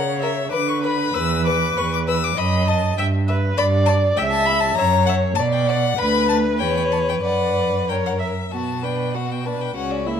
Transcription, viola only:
0.00 0.52 C#5 medium
0.53 2.33 B4 medium
2.37 2.96 D#5 medium
2.98 3.06 E5 medium
3.28 3.59 B4 medium
3.58 4.20 D5 medium
4.18 4.77 E5 medium
4.78 5.37 C#5 medium
5.38 5.98 D5 medium
5.98 6.61 B4 medium
6.60 7.23 C#5 medium
7.23 7.80 D5 medium
7.88 8.18 C#5 medium
8.19 8.27 E5 medium
8.52 8.85 B3 soft
8.83 9.17 D4 soft
9.16 9.48 B3 soft
9.47 9.76 D4 soft
9.77 10.08 C#4 soft
10.07 10.20 A#3 soft

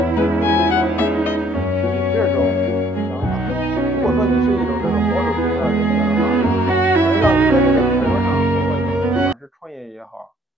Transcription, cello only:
0.00 1.50 E4 medium
1.54 2.78 C#4 medium
2.95 3.03 G#3 soft
3.23 3.51 F#3 soft
3.50 3.79 D#4 medium
3.78 4.05 C#4 medium
4.04 4.59 B3 medium
4.57 4.83 A#3 medium
4.84 5.12 G#3 medium
5.10 5.36 A#3 medium
5.37 5.63 B3 medium
5.63 6.18 G#3 medium
6.16 6.43 B3 medium
6.42 6.70 A#3 medium
6.69 6.97 F#4 medium
6.95 7.24 E4 medium
7.22 7.51 D#4 medium
7.50 7.79 C#4 medium
7.77 8.04 B3 medium
8.05 8.86 A#3 medium
9.02 9.18 B3 medium
9.16 9.32 C#4 medium

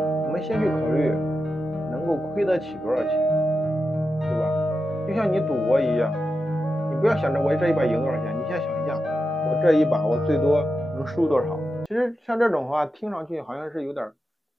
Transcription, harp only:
0.00 0.58 G1 medium
0.00 0.58 G2 medium
0.00 0.23 D#3 medium
0.00 1.12 G3 soft
0.00 3.29 A#3 soft
0.00 0.52 D#4 medium
0.00 0.52 G4 medium
0.00 0.50 A#4 medium
0.00 2.95 D#5 medium
0.00 2.26 G5 loud
0.00 1.27 A#5 loud
0.24 0.58 D#3 soft
0.52 4.23 D#1 medium
0.52 4.24 D#2 medium
0.52 1.43 D#4 medium
0.52 4.23 G4 medium
0.52 4.21 A#4 medium
0.84 3.28 D#3 soft
1.13 1.72 G3 soft
1.45 2.03 D#4 soft
1.73 2.34 G3 medium
2.04 2.66 D#4 soft
2.35 2.97 G3 soft
2.68 2.97 D#4 soft
2.96 4.24 G3 soft
2.96 6.88 D#4 medium
2.96 6.87 D#5 medium
3.29 3.92 D#3 soft
3.63 4.25 A#2 soft
3.93 4.25 D#3 soft
4.21 7.08 G#2 soft
4.21 8.13 A#4 medium
4.21 7.50 A#5 medium
4.55 5.19 D#3 soft
4.89 6.13 B3 soft
5.20 5.82 D#3 soft
5.52 6.77 G#3 soft
5.83 6.45 D#3 soft
6.12 7.14 B3 soft
6.12 7.14 G#4 soft
6.12 7.13 G#5 medium
6.46 7.14 D#3 soft
6.78 7.14 G#3 soft
7.09 10.16 G#2 soft
7.09 9.04 G4 medium
7.09 9.03 G5 medium
7.43 8.06 D#3 soft
7.58 11.49 D#4 medium
7.58 10.11 D#5 medium
7.76 9.04 A#3 soft
8.08 8.72 D#3 soft
8.41 9.75 G3 soft
8.73 9.41 D#3 soft
9.04 10.77 A#3 soft
9.04 11.86 G4 soft
9.04 11.86 G5 medium
9.42 10.17 D#3 soft
9.77 11.86 G3 soft
10.11 11.86 G2 soft
10.11 11.86 D#5 medium
10.11 11.86 D#6 medium
10.46 11.09 C#3 soft
10.78 11.86 A#3 soft
11.10 11.72 C#3 soft
11.42 11.86 D#3 soft
11.73 11.86 C#3 soft

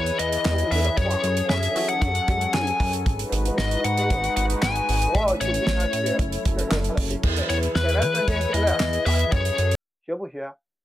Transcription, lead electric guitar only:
0.00 0.19 C#5 medium
0.19 0.71 D#5 loud
0.71 0.96 E5 medium
0.98 1.46 C#5 medium
1.50 1.86 E5 medium
1.89 2.01 F#5 loud
2.02 2.54 F#5 loud
2.54 2.90 G#5 loud
3.58 3.85 D#5 medium
3.84 4.33 F#5 loud
4.36 4.44 F#5 loud
4.63 5.16 G#5 loud
5.15 5.22 E5 loud
5.41 6.15 C#5 medium
7.49 7.57 C#5 medium
7.76 8.29 B4 medium
8.28 8.52 C#5 medium
8.54 9.06 D#5 loud
9.06 9.32 E5 loud
9.32 9.75 C#5 medium

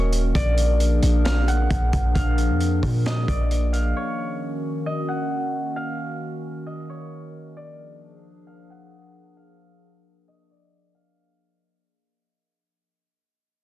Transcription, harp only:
0.00 0.41 C#5 medium
0.00 0.41 D#5 medium
0.00 0.21 F5 loud
0.35 2.20 D5 loud
1.25 1.54 F5 medium
1.48 2.21 F#5 medium
2.15 3.72 F5 medium
3.06 3.35 D#5 medium
3.29 4.03 D5 medium
3.73 5.14 F5 medium
3.97 5.88 C#5 medium
4.86 6.65 D#5 medium
5.08 5.82 F#5 medium
5.76 7.43 F5 medium
6.66 7.63 D#5 medium
6.90 7.63 C#5 medium
7.57 9.41 D5 loud
8.47 8.76 F5 medium
8.70 9.43 F#5 medium
9.37 10.94 F5 medium
10.28 10.57 D#5 medium
10.51 12.35 D5 medium
10.95 12.61 F5 medium

